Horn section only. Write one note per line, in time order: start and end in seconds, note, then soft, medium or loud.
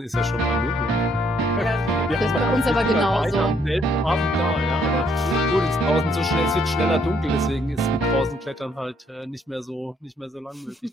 0.15 0.40 A#3 medium
0.15 0.39 D4 medium
0.15 0.26 F4 medium
0.40 1.36 F3 medium
0.40 1.13 A#3 medium
0.40 0.86 D4 medium
0.90 1.12 F4 medium
1.13 2.08 A#3 medium
1.13 2.08 D4 medium
1.13 1.59 F4 medium
1.61 1.88 G4 medium
1.88 2.09 F4 medium
2.11 3.06 A#3 medium
2.11 2.37 D4 medium
2.11 2.37 G4 loud
2.37 3.32 D4 medium
2.37 3.33 G4 medium
2.37 3.36 A#4 loud
4.08 4.34 A#3 medium
4.08 4.35 D#4 medium
4.08 4.33 G4 loud
4.35 5.29 G3 medium
4.35 5.05 A#3 medium
4.35 4.84 D#4 medium
4.85 5.07 F4 medium
5.06 5.32 A#3 medium
5.06 5.32 D#4 medium
5.06 5.33 G4 medium
5.33 6.01 A#3 medium
5.33 6.01 D#4 medium
5.33 5.79 G4 loud
5.84 6.06 A#4 loud
6.04 7.48 C4 medium
6.04 7.48 F4 medium
6.04 7.53 A4 loud
8.01 8.26 A#4 medium